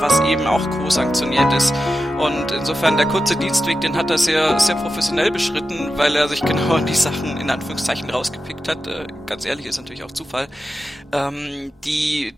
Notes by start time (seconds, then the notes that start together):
Already playing: G#3 C#4 G#4 D#5 F5 C#6 D#6 F6
0.09 D#2 C#5 C#6
0.51 F#3
0.95 B3 D#4
1.37 C#2 B4 G#5 B5
1.86 F4
2.36 C#4
2.85 G#3 A#4 A#5
3.39 C#4
3.94 F4
4.48 G#3 G#4 F5 G#5
5.11 F4
5.79 C#4
6.41 F#1 C#2 F#3 A#3 C#4 F#4 F#5